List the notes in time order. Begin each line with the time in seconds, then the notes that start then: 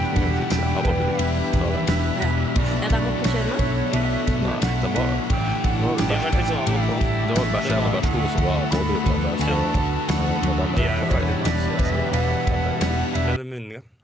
Already playing: E2 B2 E3 G3 D4 E4 G4 B4 E5 G5 B5
0.14 E1 D4 E4 B4 F#5, kick, ride
0.49 E1 E2 B2 G3 D4 E4 B4 G5, snare, ride
0.53 E3
0.83 E1 D4 E4 B4, kick, ride
1.18 E1 E2 B2 E3 G3 D4 E4 B4 E5, ride
1.52 E1 B2 E3 D4 E4 G4 B4, kick, ride
1.87 E1 E2 B2 E3 G3 D4 E4 B4, snare, ride
2.21 E1 D4 E4 B4, ride
2.55 B1 B2 E3 F#3 A3 B3 D4 F#4 A4 B4 D5 C#6, kick, ride
2.89 B1 A3 D4 F#4 B4, kick, ride
3.23 B1 B2 F#3 A3 B3 D4 E4 F#4 C#5, snare, ride
3.28 B4
3.59 B1 D4 F#4 B4 C#5, kick, ride
3.63 A3
3.93 B1 B2 E3 F#3 A3 B3 D4 E4 F#4 B4 E5, ride
4.26 B1 F#3 A3 B3 D4 F#4 A4 B4, kick, snare, ride
4.61 B1 B2 F#3 A3 B3 D4 F#4 B4 F#5, snare, ride
4.95 B1 A3 D4 E4 F#4 B4, ride
5.30 A1 A2 D3 E3 G3 A3 D4 E4 G4 A4 G5 A5 D6, kick, ride
5.64 A1 G3 D4 E4 A4 F#5, kick, ride
5.97 A1 A2 E3 G3 A3 D4 E4 A4 G5, snare, ride
6.32 A1 G3 D4 E4 A4 D5, kick, ride
6.66 A1 A2 D3 E3 G3 A3 D4 E4 A4 E5, ride
7.00 A1 E3 G3 A3 D4 E4 G4 A4, kick, snare, ride
7.34 A1 A2 E3 G3 A3 D4 E4 A4, snare, ride
7.69 A1 G3 D4 E4 A4, ride
8.02 D2 D3 F#3 A3 B3 D4 F#4 A4 F#5 A5 B5, kick, ride
8.37 D2 A3 B3 F#4 A4, kick, ride
8.70 D2 D3 F#3 A3 B3 D4 F#4 A4 B5, snare, ride
9.05 D2 B3 F#4 A4 B4, kick, ride
9.39 D2 D3 F#3 A3 B3 D4 F#4 A4 A5, ride
9.73 D2 A3 B3 D4 F#4 A4, kick, ride
10.07 D2 D3 F#3 A3 B3 D4 F#4 A4 F#5, snare, ride
10.41 D2 D4 F#4 A4, ride
10.45 B3
10.75 E1 E2 B2 E3 G3 D4 E4 G4 B4 E5, kick, ride
11.09 E1 D4 E4 B4 C#5, kick, ride
11.43 E1 E2 B2 G3 D4 E4 B4 D5, snare, ride
11.47 E3
11.77 E1 D4 E4 B4 E5, kick, ride
12.11 E1 E2 B2 E3 G3 D4 E4 B4 F#5, ride
12.15 E3
12.45 E1 E3 D4 E4 G4 B4, kick, ride
12.49 B2
12.79 E1 E2 B2 E3 G3 D4 E4 B4, snare, ride
13.14 E1 D4 E4 B4 E5, ride